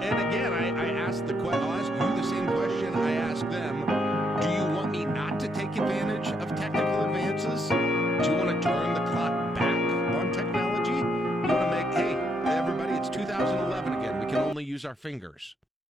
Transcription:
Already playing: upright piano C2 C3 G3 D#4 F4 G4 C5 D#5 F5, pedal steel guitar G4
0.11 upright piano A#1 A#2, pedal steel guitar A#4
0.35 upright piano G3
0.58 upright piano A#2
0.82 upright piano G3
1.06 upright piano A#2
1.29 upright piano G3
1.52 upright piano A#2 C#4 C#5
1.76 upright piano G3
2.00 upright piano A#1 A#2 C#4 G4 C#5
2.24 upright piano G3
2.47 upright piano A#2 A#3 A#4
2.70 upright piano G3
2.94 upright piano A#2 A#3 G4 A#4
3.18 upright piano G3
3.41 upright piano A#2
3.65 upright piano G3
3.88 upright piano G#1 G#2 C5, pedal steel guitar G#4
3.92 upright piano C4 D#4 G4
4.13 upright piano D#3
4.36 upright piano G#2 D#4 C5 D#5
4.60 upright piano D#3
4.84 upright piano G#2
5.09 upright piano D#3
5.31 upright piano G#2
5.56 upright piano D#3
5.78 upright piano G#1 G#2 C4 D#4 G4 C5
6.02 upright piano D#3
6.26 upright piano G#2
6.50 upright piano D#3
6.74 upright piano G#2 D#4 C5 D#5, pedal steel guitar G4
6.99 upright piano D#3
7.23 upright piano G#2
7.46 upright piano D#3
7.70 upright piano A#1 A#2 C#4 F4 G#4 C#5, pedal steel guitar A#4
7.94 upright piano F3
8.18 upright piano A#2 D#4 D#5
8.41 upright piano F3
8.65 upright piano A#2 F4 C#5 F5, pedal steel guitar G#4
8.89 upright piano F3
9.13 upright piano A#2
9.37 upright piano F3
9.59 upright piano A#1 A#2 F4 G#4 C#5, pedal steel guitar A#4
9.64 upright piano C#4
9.84 upright piano F3
10.08 upright piano A#2
10.31 upright piano F3
10.54 upright piano A#2, pedal steel guitar G#4
10.78 upright piano F3
11.02 upright piano A#2
11.25 upright piano F3
11.44 pedal steel guitar F#4
11.49 upright piano C2 C3 D#4 G4 C5 D#5, pedal steel guitar G4
11.72 upright piano G3
11.96 upright piano C4 F4 F5
12.21 upright piano G3
12.44 upright piano C4 G4 D#5 G5
12.68 upright piano G3
12.90 upright piano C4
13.15 upright piano G3
13.38 upright piano C2 C3 D#4 G4 C5 D#5
13.62 upright piano G3
13.85 upright piano C4
14.09 upright piano G3
14.33 upright piano C4 D#4 G4 D#5

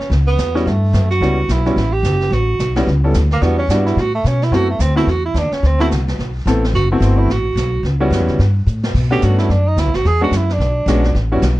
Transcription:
Already playing: tenor saxophone C#4
0.00 snare
0.10 upright bass C#2, brush sweep, snare
0.27 tenor saxophone B3
0.37 upright bass E2, snare, hi-hat pedal
0.55 grand piano G3 B3 C#4 E4 F#4, snare
0.66 upright bass G2, tenor saxophone A3, brush sweep, snare
0.93 upright bass F#2, snare, hi-hat pedal
1.11 tenor saxophone F#4, snare
1.21 upright bass C#2, grand piano G3 B3 C#4 E4 F#4, brush sweep, snare
1.49 upright bass B1, tenor saxophone E4, snare, hi-hat pedal
1.65 grand piano G3 B3 C#4 E4 F#4, snare
1.76 upright bass A1, brush sweep, snare
1.93 tenor saxophone G4
2.03 upright bass F#1, snare, hi-hat pedal
2.21 snare
2.30 upright bass A1, tenor saxophone F#4, brush sweep, snare
2.59 upright bass B1, snare, hi-hat pedal
2.76 grand piano G3 B3 C#4 E4 F#4, snare
2.87 upright bass C#2, brush sweep, snare
3.04 grand piano G3 B3 C#4 E4 A4
3.14 upright bass D2, snare, hi-hat pedal
3.31 tenor saxophone A#3, snare
3.41 upright bass E2, grand piano G3 B3 D4 E4 F#4, tenor saxophone B3, brush sweep, snare
3.58 tenor saxophone C#4
3.69 upright bass G2, grand piano G3 B3 D4 E4 F#4, tenor saxophone D4, snare, hi-hat pedal
3.86 tenor saxophone E4, snare
3.96 upright bass A2, tenor saxophone F#4, brush sweep, snare
4.15 tenor saxophone A3
4.24 upright bass B2, tenor saxophone C#4, snare, hi-hat pedal
4.42 tenor saxophone E4, snare
4.51 upright bass F#2, grand piano A3 B3 C4 E4 F#4, tenor saxophone F#4, brush sweep, snare
4.70 tenor saxophone A3
4.79 upright bass D2, tenor saxophone C4, snare, hi-hat pedal
4.96 grand piano A3 B3 C4 E4 F#4, tenor saxophone E4, snare
5.07 upright bass E2, tenor saxophone F#4, brush sweep, snare
5.25 tenor saxophone E4
5.34 upright bass D#2, snare, hi-hat pedal
5.39 tenor saxophone D4
5.51 tenor saxophone C#4, muted upright bass stroke, snare
5.63 upright bass D2, tenor saxophone C4, brush sweep, snare
5.80 grand piano A3 B3 C4 E4 F#4, tenor saxophone E4, snare
5.91 upright bass C2, snare, hi-hat pedal
6.08 snare
6.19 upright bass B1, brush sweep, snare
6.46 upright bass A1, grand piano A3 B3 C4 E4 A4, snare, hi-hat pedal
6.64 snare
6.73 upright bass F#1, tenor saxophone F#4, brush sweep, snare
6.91 tenor saxophone A3, grand piano A3 B3 C4 E4 F#4
7.00 upright bass G1, tenor saxophone C4, snare, hi-hat pedal
7.18 tenor saxophone E4
7.28 upright bass A1, tenor saxophone F#4, brush sweep, snare
7.55 upright bass B1, snare, hi-hat pedal
7.83 upright bass C#2, brush sweep, snare
8.00 grand piano G3 B3 C#4 E4 F#4
8.10 upright bass F#2, snare, hi-hat pedal
8.20 upright bass E2
8.28 upright bass C#2, snare
8.39 upright bass G2, brush sweep, snare
8.67 upright bass A2, hi-hat pedal
8.83 snare
8.94 upright bass B2, brush sweep, kick, snare, crash
9.10 grand piano A3 B3 C#4 D4 F#4, tenor saxophone G4
9.22 upright bass G2, tenor saxophone F#4, snare, hi-hat pedal
9.38 tenor saxophone E4, snare
9.49 upright bass F#2, tenor saxophone D4, brush sweep, snare
9.67 tenor saxophone D#4
9.77 upright bass D2, tenor saxophone E4, snare, hi-hat pedal
9.86 upright bass B1
9.94 upright bass A1, tenor saxophone F#4, snare
10.05 upright bass E2, tenor saxophone G#4, brush sweep, snare
10.21 grand piano G#3 B3 C#4 D4 F#4, tenor saxophone F#4
10.31 upright bass F#2, snare, hi-hat pedal
10.37 tenor saxophone E4
10.49 tenor saxophone D4, snare
10.58 upright bass B1, brush sweep, snare
10.86 upright bass A#1, grand piano G#3 B3 C#4 D4 F#4, snare, hi-hat pedal
11.04 snare
11.15 upright bass A1, brush sweep, snare
11.32 grand piano G3 B3 C#4 E4 F#4
11.42 upright bass B1, snare, hi-hat pedal

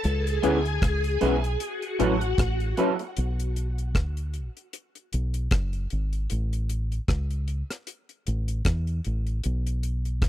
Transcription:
0.04 fingered electric bass C#2, string machine G#4 G#5, closed hi-hat
0.27 closed hi-hat
0.42 fingered electric bass D2, clean electric guitar G#3 B3 E4 G#4, tine electric piano C#4 E4 G#4 B4, closed hi-hat
0.65 closed hi-hat
0.82 fingered electric bass C#2, kick, cross-stick, closed hi-hat
1.04 closed hi-hat
1.21 fingered electric bass B1, clean electric guitar G#3 B3 E4 G#4, tine electric piano C#4 E4 G#4 B4, closed hi-hat
1.44 closed hi-hat
1.60 string machine F#4 F#5, closed hi-hat
1.82 closed hi-hat
1.99 fingered electric bass A1, clean electric guitar F#3 C#4 E4 A4, tine electric piano C#4 E4 F#4 B4, closed hi-hat
2.21 closed hi-hat
2.38 fingered electric bass A1, kick, cross-stick, closed hi-hat
2.60 closed hi-hat
2.77 clean electric guitar F#3 C#4 E4 A4, tine electric piano C#4 E4 F#4 B4, closed hi-hat
2.99 muted clean electric guitar stroke, closed hi-hat
3.17 fingered electric bass B1, closed hi-hat
3.39 closed hi-hat
3.56 closed hi-hat
3.78 closed hi-hat
3.95 fingered electric bass D2, kick, cross-stick, closed hi-hat
4.17 closed hi-hat
4.34 closed hi-hat
4.57 closed hi-hat
4.73 closed hi-hat
4.95 closed hi-hat
5.13 fingered electric bass B1, closed hi-hat
5.34 closed hi-hat
5.51 fingered electric bass F#1, kick, cross-stick, closed hi-hat
5.73 closed hi-hat
5.90 fingered electric bass G#1, closed hi-hat
6.13 closed hi-hat
6.30 fingered electric bass A1, closed hi-hat
6.53 closed hi-hat
6.69 closed hi-hat
6.92 closed hi-hat
7.08 fingered electric bass C#2, kick, cross-stick, closed hi-hat
7.31 closed hi-hat
7.48 closed hi-hat
7.70 cross-stick, closed hi-hat
7.87 closed hi-hat
8.09 closed hi-hat
8.27 fingered electric bass A1, closed hi-hat
8.48 closed hi-hat
8.65 fingered electric bass E2, kick, cross-stick, closed hi-hat
8.87 closed hi-hat
9.05 fingered electric bass A1, closed hi-hat
9.27 closed hi-hat
9.44 fingered electric bass B1, closed hi-hat
9.66 closed hi-hat
9.83 closed hi-hat
10.05 closed hi-hat
10.22 fingered electric bass D2, kick, cross-stick, closed hi-hat

